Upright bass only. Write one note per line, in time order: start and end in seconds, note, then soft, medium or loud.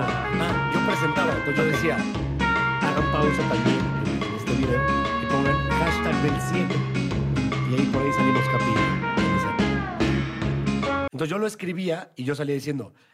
0.08 0.43 C2 medium
0.49 0.84 C#2 medium
0.90 1.12 C2 loud
1.16 1.29 A#1 medium
1.32 1.67 G#1 medium
1.73 2.08 D#2 medium
2.15 2.50 C#2 medium
2.56 2.78 C2 medium
2.81 2.95 A#1 medium
2.97 3.33 C#2 loud
3.39 3.74 C2 medium
3.80 4.15 C#2 loud
4.22 4.43 A#1 medium
4.47 4.61 C2 medium
4.63 4.98 C#2 medium
5.05 5.40 D#2 medium
5.46 5.81 C#2 loud
5.87 6.08 D#2 medium
6.12 6.26 C#2 loud
6.29 6.64 C2 medium
6.70 7.05 C2 medium
7.11 7.46 C#2 loud
7.52 7.74 C2 medium
7.78 7.91 A#1 loud
7.94 8.29 G#1 medium
8.35 8.70 C2 loud
8.76 8.93 C#2 loud
9.18 9.35 C#2 loud
9.59 9.76 C#2 loud
10.00 10.17 C#2 loud
10.42 10.77 C#2 loud
10.83 11.08 F2 medium